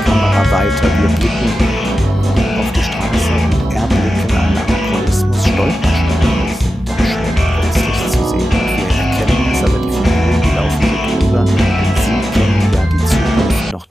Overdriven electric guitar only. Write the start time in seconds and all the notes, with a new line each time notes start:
0.05 A2 G3 B3 C#4
0.83 A2 G3 B3 C#4
1.22 A2 G3 B3 C#4
1.60 A2 G3 B3 C#4
2.37 A2 G3 B3 C#4
2.75 A2 G3 B3 C#4
3.13 A2 G3 B3 C#4
3.91 A2 G3 B3 C#4
4.29 A2 G3 B3 C#4
4.67 A2 G3 B3 C#4
5.44 A2 G3 B3 C#4
5.82 A2 G3 B3 C#4
6.21 A2 G3 B3 C#4
6.97 A2 G3 B3 C#4
7.36 E3 G#3 D4 F#4
7.75 E3 G#3 D4 F#4
8.51 E3 G#3 D4 F#4
8.90 E3 G#3 D4 F#4
9.27 E3 G#3 D4 F#4
10.04 E3 G#3 D4 F#4
10.42 D3 C4 E4 F#4
10.80 D3 C4 E4 F#4
11.57 D3 C4 E4 F#4
11.95 A2 G3 B3 C#4
12.33 A2 G3 B3 C#4
13.10 A2 G3 B3 C#4
13.49 A2 G3 B3 C#4